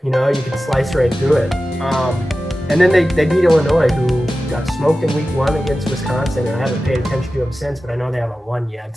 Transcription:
0.13 upright piano C5
0.33 snare
0.52 upright piano C5, mid tom
0.71 picked electric bass F1, steel-string acoustic guitar F3 G3 C4 F4 C5, clean electric guitar G4, upright piano G5, kick, closed hi-hat
0.91 steel-string acoustic guitar C4 F4 C5, kick, closed hi-hat
1.03 picked electric bass F1
1.11 picked electric bass G1, steel-string acoustic guitar F3 G3 C4 F4 C5, snare, closed hi-hat
1.31 picked electric bass G1, steel-string acoustic guitar C4 F4 C5, closed hi-hat
1.51 picked electric bass F2, steel-string acoustic guitar G3 F4 C5, clean electric guitar C4, upright piano F5, kick, closed hi-hat
1.71 picked electric bass F2, steel-string acoustic guitar C4 F4 C5, clean electric guitar G4, closed hi-hat
1.90 steel-string acoustic guitar F3 G3 C4 F4 C5, snare, closed hi-hat
2.10 picked electric bass G1, steel-string acoustic guitar C4 F4 C5, closed hi-hat
2.21 clean electric guitar G4
2.30 picked electric bass F1, steel-string acoustic guitar F3 G3 C4 F4 C5, clean electric guitar G4, upright piano D5, kick, closed hi-hat
2.50 steel-string acoustic guitar C4 F4 C5, kick, closed hi-hat
2.61 picked electric bass F1
2.70 picked electric bass G1, steel-string acoustic guitar F3 G3 C4 F4 C5, snare, closed hi-hat
2.89 picked electric bass G1, steel-string acoustic guitar C4 F4 C5, upright piano C5, closed hi-hat
3.10 picked electric bass F2, steel-string acoustic guitar G3 C4 F4 C5, kick, closed hi-hat
3.29 picked electric bass F2, steel-string acoustic guitar C4 F4 C5, clean electric guitar G4, upright piano C5, closed hi-hat
3.49 steel-string acoustic guitar F3 G3 C4 F4 C5, snare, closed hi-hat
3.69 picked electric bass G1, steel-string acoustic guitar C4 F4 C5, upright piano C5, kick, closed hi-hat
3.79 clean electric guitar G4
3.89 picked electric bass A1, steel-string acoustic guitar A2 E3 A3 C4 E4 C5, clean electric guitar A4, upright piano G5, kick, closed hi-hat
4.08 steel-string acoustic guitar A3 C4 E4 C5, kick, closed hi-hat
4.19 picked electric bass A1
4.28 picked electric bass C2, steel-string acoustic guitar A2 E3 A3 C4 E4 C5, snare, closed hi-hat
4.48 picked electric bass C2, steel-string acoustic guitar A3 C4 E4 C5, closed hi-hat
4.67 picked electric bass A2, steel-string acoustic guitar A3 C4 E4 C5, upright piano A5, kick, closed hi-hat
4.88 picked electric bass A2, steel-string acoustic guitar A3 C4 E4 C5, clean electric guitar A4, closed hi-hat
5.07 steel-string acoustic guitar A2 E3 A3 C4 E4 C5, snare, closed hi-hat
5.27 picked electric bass F1, steel-string acoustic guitar A3 C4 E4 C5, clean electric guitar A4, closed hi-hat
5.47 picked electric bass G1, steel-string acoustic guitar G3 A3 D4 G4 B4, clean electric guitar A4, upright piano G5, kick, closed hi-hat
5.67 clean electric guitar C4, steel-string acoustic guitar D4 G4 B4, kick, closed hi-hat
5.77 picked electric bass G1, clean electric guitar D4
5.86 picked electric bass A1, steel-string acoustic guitar G3 A3 D4 G4 B4, clean electric guitar B3, snare, closed hi-hat
6.06 picked electric bass A1, steel-string acoustic guitar D4 G4, upright piano A5, closed hi-hat
6.25 picked electric bass G2, steel-string acoustic guitar A3 D4 G4 B4, clean electric guitar B3, kick, closed hi-hat
6.45 picked electric bass G2, steel-string acoustic guitar D4 G4 B4, clean electric guitar A4, closed hi-hat
6.65 steel-string acoustic guitar G3 A3 D4 G4 B4, snare
6.75 high tom
6.84 picked electric bass G1, steel-string acoustic guitar D4 G4 B4, clean electric guitar A4, mid tom
6.95 floor tom
7.05 picked electric bass A1, steel-string acoustic guitar A2 E3 A3 C4 E4 C5, clean electric guitar A4, upright piano C6, snare, floor tom, crash

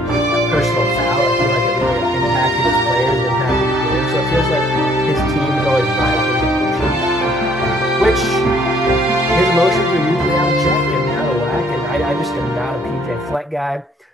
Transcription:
Already playing: grand piano F2 C4 D#4 C5, harp A#2 G3
0.00 harp F4 D5
0.08 double bass section A#1, grand piano A#1, viola section G3 D4, cello section F4, violin section D5 D6
0.32 grand piano F4
0.51 double bass section A#1, viola section G3 D4, violin section C5 C6, grand piano D5
0.75 grand piano G3
0.95 double bass section A#1, viola section G3 D4, grand piano F4
1.18 grand piano D5
1.38 double bass section A#1, viola section G3 D4, grand piano F4
1.60 grand piano G3
1.79 double bass section A#1, grand piano F2, viola section G3 D4, violin section A#4 A#5
2.01 grand piano F4
2.21 double bass section A#1, viola section G3 D4, grand piano D5
2.44 grand piano G3
2.64 double bass section A#1, viola section G3 D4, grand piano F4, cello section G4
2.86 grand piano D5
3.07 double bass section A#1, viola section G3 D4, grand piano F4
3.28 harp C3, grand piano G3
3.35 harp G3
3.40 harp D#4
3.44 harp C5
3.49 double bass section C2, grand piano C2, viola section G3 D#4, violin section A4 A5
3.70 grand piano D#4
3.90 double bass section C2, viola section G3 D#4, grand piano C5
4.12 grand piano G3
4.32 double bass section C2, viola section G3 D#4, grand piano D#4, cello section A4
4.55 grand piano C5
4.74 double bass section C2, viola section G3 D#4, grand piano D#4, cello section G4
4.96 grand piano G3
5.16 double bass section C2, grand piano G2, viola section G3 D#4, cello section D#4, violin section G4 G5
5.37 grand piano D#4
5.57 double bass section C2, viola section G3 D#4, grand piano C5
5.78 grand piano G3
5.97 double bass section C2, viola section G3 D#4, grand piano D#4, cello section F4
6.19 grand piano C5
6.39 double bass section C2, viola section G3 D#4, grand piano D#4, cello section D#4
6.60 harp C3, grand piano G3
6.68 harp A3
6.72 harp F4
6.77 grand piano C2, harp C5
6.81 double bass section C2, viola section A3 F4, cello section F4, violin section A4 A5
7.02 grand piano F4
7.21 double bass section C2, viola section A3 F4, violin section G4 G5, grand piano C5
7.41 grand piano A3
7.62 double bass section C2, viola section A3 F4, grand piano F4, cello section G4
7.81 grand piano C5
8.03 double bass section C2, viola section A3 F4, grand piano F4
8.22 grand piano A3
8.44 double bass section C2, grand piano C3, viola section A3 F4, violin section F4 F5
8.66 grand piano F4
8.86 double bass section C2, viola section A3 F4, grand piano C5
9.08 grand piano A3
9.29 double bass section C2, viola section A3 F4, grand piano F4, cello section A4
9.52 grand piano C5
9.73 double bass section C2, viola section A3 F4, grand piano F4, cello section G4
9.97 grand piano A3
10.01 harp D3
10.05 harp G3
10.10 harp F4
10.15 viola section G3 F4, harp A#4
10.19 double bass section D2, grand piano D2, cello section F4, violin section C5 C6
10.42 grand piano F4
10.64 double bass section D2, viola section G3 F4, grand piano A#4
10.86 grand piano G3
11.08 double bass section D2, viola section A#3, grand piano F4, violin section A#4 A#5
11.31 grand piano A#4
11.52 double bass section D2, viola section G3, grand piano F4
11.75 grand piano G3
11.96 double bass section D2, grand piano D2
12.19 grand piano F4
12.40 double bass section D2, grand piano A#4
12.61 grand piano G3
12.83 double bass section D2, viola section F3, grand piano F4
13.06 grand piano A#4
13.28 double bass section D2, grand piano F4

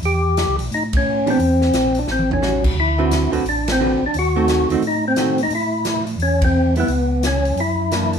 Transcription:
0.02 tonewheel organ E2 G4, open hi-hat
0.37 snare, closed hi-hat
0.47 tonewheel organ C#2
0.59 tonewheel organ B1, open hi-hat
0.71 tonewheel organ A2 D#4, open hi-hat
0.93 tonewheel organ C#4, kick, ride
1.26 hollow-body jazz guitar E3 B3 D4 G4, open hi-hat
1.30 tonewheel organ C4
1.39 tonewheel organ E2, open hi-hat
1.62 snare
1.73 tonewheel organ A#1, snare, closed hi-hat
1.95 open hi-hat
1.99 tonewheel organ D4
2.07 tonewheel organ A1, snare
2.12 tonewheel organ C4
2.19 high tom
2.31 tonewheel organ C#4, floor tom
2.42 hollow-body jazz guitar G3 C#4 F#4, snare
2.64 kick, crash
2.75 tonewheel organ D2
2.80 tonewheel organ E4
2.98 hollow-body jazz guitar D3 C4 F#4 B4
3.11 snare, closed hi-hat
3.31 tonewheel organ D2, hollow-body jazz guitar D3 C4 F#4 B4, open hi-hat
3.45 tonewheel organ A1, open hi-hat
3.49 tonewheel organ D4
3.68 snare, ride
3.72 tonewheel organ C4
3.80 hollow-body jazz guitar D3 C4 F#4 B4
4.02 tonewheel organ A1
4.06 tonewheel organ D4
4.14 tonewheel organ D#2, open hi-hat
4.19 tonewheel organ F#4
4.36 hollow-body jazz guitar D#3 A3 C4 F#4
4.48 snare, closed hi-hat
4.70 tonewheel organ D#2, hollow-body jazz guitar D#3 A3 C4 F#4, open hi-hat
4.82 tonewheel organ A2, open hi-hat
4.87 tonewheel organ D#4
5.08 tonewheel organ C4
5.16 hollow-body jazz guitar D#3 A3 C4 F#4, snare, closed hi-hat
5.38 open hi-hat
5.43 tonewheel organ D#4
5.50 tonewheel organ A2, open hi-hat
5.55 tonewheel organ E4
5.85 snare, closed hi-hat
6.07 open hi-hat
6.18 tonewheel organ E2, open hi-hat
6.22 tonewheel organ C#4
6.42 tonewheel organ C4, kick, ride
6.76 hollow-body jazz guitar G3 B3 E4, open hi-hat
6.80 tonewheel organ B3
6.88 tonewheel organ C#2, open hi-hat
7.23 tonewheel organ C#4, snare, closed hi-hat
7.45 open hi-hat
7.56 tonewheel organ F#2, open hi-hat
7.60 tonewheel organ E4
7.91 hollow-body jazz guitar E3 A#3 D4, snare, closed hi-hat
8.13 open hi-hat

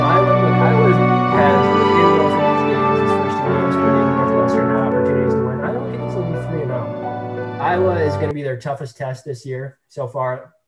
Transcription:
Already playing: double bass section B1, grand piano B1 B3 F#4, french horn section F#3 D4, viola section B3 F#4, cello section D4, clarinet F#4, violin section D5 D6, cor anglais D5, flute section D6
0.24 cello section F#3, violin section F#4 F#5, clarinet F#4, cor anglais D5, grand piano D5, flute section F#5
0.61 grand piano B4
0.97 grand piano F#4
1.32 double bass section G1, grand piano G2, french horn section G3 D4, viola section A3 A4, cello section B3, clarinet G4, violin section B4 B5, cor anglais D5, flute section B5
1.70 grand piano A3
2.04 grand piano G4
2.37 cello section A3, clarinet G4, violin section A4 A5, cor anglais D5, grand piano D5, flute section A5
2.74 grand piano A4
3.10 grand piano G4
3.44 double bass section F#1, grand piano F#2, cello section C#3, french horn section A3 C#4, violin section C#4 C#5, viola section F#4, clarinet A4, cor anglais C#5, flute section C#5
3.82 grand piano A3
4.18 grand piano A4
4.53 grand piano A3, clarinet A4
4.91 grand piano A4, clarinet B4
5.27 grand piano A3, clarinet A4
5.62 grand piano B1, double bass section B1, cello section B2, viola section F#4, violin section D5 F#5
5.99 grand piano D4
6.33 grand piano B4
6.68 double bass section A1, cello section A2, grand piano D4, violin section C#5 A5
7.03 violin section B4, grand piano F#5
7.37 grand piano B4, violin section D5
7.70 double bass section G1, cello section G2, grand piano G2, viola section G4, violin section D5 G5
8.04 grand piano D4, viola section A4

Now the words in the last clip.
Iowa, look, Iowa has was in both of these games, these first two games. Purdue and Northwestern had opportunities to win. Iowa could easily be three and zero. Oh. Iowa is going to be their toughest test this year so far.